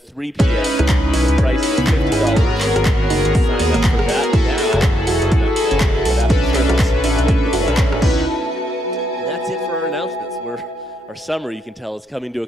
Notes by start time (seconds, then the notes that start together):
0.39 C#4 D#4 E4 G#4 B4, kick, closed hi-hat
0.64 open hi-hat
0.79 C#2 E4 C#5, cross-stick, closed hi-hat
0.89 F#5, kick, clap, closed hi-hat
1.13 B1 D#4, open hi-hat
1.28 C#2 B5, closed hi-hat
1.38 C#4, kick, closed hi-hat
1.62 C#4 D#4 E4 B4, open hi-hat
1.78 C#2 B3, closed hi-hat
1.87 kick, clap, closed hi-hat
2.12 G#1 G#4, open hi-hat
2.27 closed hi-hat
2.36 B3 F#4 G#4 A#4, kick, closed hi-hat
2.61 clap, open hi-hat
2.76 G#1 F#4, cross-stick, closed hi-hat
2.85 kick, clap, closed hi-hat
3.10 F#1 D#4, open hi-hat
3.25 G#1 A#5, closed hi-hat
3.35 B3, kick, closed hi-hat
3.59 D#2 B3 F#4 G#4 A#4, open hi-hat
3.74 G#1 A#3, cross-stick, closed hi-hat
3.84 kick, clap, closed hi-hat
3.99 F#1, cross-stick
4.09 G#4, open hi-hat
4.23 closed hi-hat
4.32 E4 F#4 G#4 A4, kick, closed hi-hat
4.53 B4
4.58 open hi-hat
4.73 F#1 G#4 G#5, cross-stick, closed hi-hat
4.81 E5, kick, clap, closed hi-hat
5.07 E1 F#4, open hi-hat
5.22 F#1, closed hi-hat
5.32 E4, kick, closed hi-hat
5.56 E4 F#4 G#4 A4, open hi-hat
5.71 F#1 C#4, closed hi-hat
5.80 kick, clap, closed hi-hat
6.05 B1 A4, open hi-hat
6.20 closed hi-hat
6.29 C#4 D4 A4 B4, kick, closed hi-hat
6.54 clap, open hi-hat
6.69 B1 F#4, cross-stick, closed hi-hat
6.77 A5, kick, clap, closed hi-hat
7.04 A1 D4, open hi-hat
7.19 B1, closed hi-hat
7.28 C#4, kick, closed hi-hat
7.52 F#1 C#4 D4 F#4 A4 B4, open hi-hat
7.68 B1 D4, cross-stick, closed hi-hat
7.77 C#5, kick, clap, closed hi-hat
7.92 A1, cross-stick
8.01 C#2 B3 C#4 D#4 E4 F#4 B4, kick, crash
8.11 B4
8.43 E5
8.49 G#5